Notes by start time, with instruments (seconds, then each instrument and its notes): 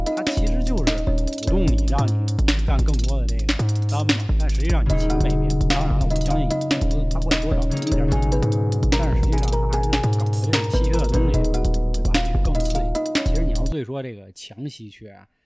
0.06 kalimba D#4 D#5, closed hi-hat
0.17 closed hi-hat
0.26 kalimba C#4 C#5, snare, closed hi-hat
0.37 808-style bass D#1, closed hi-hat
0.47 closed hi-hat
0.67 closed hi-hat
0.78 closed hi-hat
0.87 kalimba D#4 D#5, snare, closed hi-hat
0.98 closed hi-hat
1.07 808-style bass D#1, kalimba C#4 C#5
1.18 closed hi-hat
1.27 closed hi-hat
1.33 closed hi-hat
1.38 closed hi-hat
1.43 closed hi-hat
1.47 808-style bass D#1, kalimba C#4 C#5, closed hi-hat
1.68 808-style bass G#1, closed hi-hat
1.78 closed hi-hat
1.88 closed hi-hat
1.98 808-style bass G#2, closed hi-hat
2.08 closed hi-hat
2.28 closed hi-hat
2.39 808-style bass G#1, closed hi-hat
2.48 snare, closed hi-hat
2.59 closed hi-hat
2.68 808-style bass G#1
2.79 808-style bass G#1, closed hi-hat
2.88 closed hi-hat
2.94 closed hi-hat
2.99 closed hi-hat
3.04 closed hi-hat
3.08 closed hi-hat
3.29 closed hi-hat
3.39 closed hi-hat
3.49 snare, closed hi-hat
3.59 808-style bass G#2, closed hi-hat
3.69 closed hi-hat
3.76 closed hi-hat
3.82 closed hi-hat
3.89 open hi-hat
4.00 closed hi-hat
4.09 snare, closed hi-hat
4.20 closed hi-hat
4.29 808-style bass G#1
4.40 closed hi-hat
4.49 closed hi-hat
4.55 closed hi-hat
4.60 closed hi-hat
4.65 closed hi-hat
4.69 808-style bass G#1, closed hi-hat
4.86 808-style bass D#1, harp C#3 F#3, kalimba D#5, closed hi-hat
4.91 harp A#3 D#4, kalimba D#4
5.00 closed hi-hat
5.10 kalimba F#4 F#5, closed hi-hat
5.20 808-style bass D#1, closed hi-hat
5.30 closed hi-hat
5.50 closed hi-hat
5.61 808-style bass D#1, closed hi-hat
5.70 kalimba F4 F5, snare, closed hi-hat
5.81 closed hi-hat
5.90 808-style bass F#1
6.01 808-style bass D#1, closed hi-hat
6.10 kalimba D#4 D#5, closed hi-hat
6.16 closed hi-hat
6.21 closed hi-hat
6.26 closed hi-hat
6.30 kalimba F4 F5, closed hi-hat
6.51 kalimba D#4 D#5, closed hi-hat
6.61 closed hi-hat
6.71 kalimba C#4 C#5, snare, closed hi-hat
6.81 808-style bass D#1, closed hi-hat
6.91 closed hi-hat
7.11 closed hi-hat
7.22 closed hi-hat
7.31 kalimba D#4 D#5, snare, closed hi-hat
7.42 closed hi-hat
7.51 808-style bass D#1, kalimba C#4 C#5
7.62 closed hi-hat
7.70 harp C#3 F#3 A#3 D#4, closed hi-hat
7.77 closed hi-hat
7.82 closed hi-hat
7.87 closed hi-hat
7.92 808-style bass D#1, kalimba C#4 C#5, closed hi-hat
8.08 808-style bass G#1, harp B2 F#3, kalimba G#4, closed hi-hat
8.13 harp G#3 D#4, kalimba G#5
8.22 closed hi-hat
8.32 kalimba B3 B4, closed hi-hat
8.42 808-style bass G#2, closed hi-hat
8.52 closed hi-hat
8.72 closed hi-hat
8.83 808-style bass G#1, closed hi-hat
8.92 kalimba A#4 A#5, snare, closed hi-hat
9.03 closed hi-hat
9.12 808-style bass G#1
9.23 808-style bass G#1, closed hi-hat
9.33 kalimba G#4 G#5, closed hi-hat
9.38 closed hi-hat
9.43 closed hi-hat
9.48 closed hi-hat
9.53 kalimba A#4 A#5, closed hi-hat
9.73 kalimba G#4 G#5, closed hi-hat
9.83 closed hi-hat
9.93 kalimba G#4 G#5, snare, closed hi-hat
10.03 808-style bass G#2, closed hi-hat
10.13 closed hi-hat
10.20 closed hi-hat
10.26 closed hi-hat
10.33 open hi-hat
10.44 closed hi-hat
10.53 kalimba A#4 A#5, snare, closed hi-hat
10.64 closed hi-hat
10.73 808-style bass G#1, kalimba B3 B4
10.84 closed hi-hat
10.93 kalimba A#4 A#5, closed hi-hat
10.99 closed hi-hat
11.04 closed hi-hat
11.09 harp B2, closed hi-hat
11.13 808-style bass G#1, harp F#3 G#3 D#4, kalimba B3 B4, closed hi-hat
11.34 808-style bass D#1, kalimba D#4 D#5, closed hi-hat
11.44 closed hi-hat
11.54 kalimba F#4 F#5, closed hi-hat
11.65 808-style bass D#1, closed hi-hat
11.74 closed hi-hat
11.94 closed hi-hat
12.05 808-style bass D#1, closed hi-hat
12.14 kalimba F4 F5, snare, closed hi-hat
12.25 closed hi-hat
12.35 808-style bass F#1
12.45 808-style bass D#1, closed hi-hat
12.55 kalimba D#4 D#5, closed hi-hat
12.60 closed hi-hat
12.65 closed hi-hat
12.70 closed hi-hat
12.75 kalimba F4 F5, closed hi-hat
12.95 kalimba D#4 D#5, closed hi-hat
13.06 closed hi-hat
13.15 kalimba C#4 C#5, snare, closed hi-hat
13.26 808-style bass D#1, closed hi-hat
13.35 closed hi-hat
13.55 closed hi-hat
13.66 closed hi-hat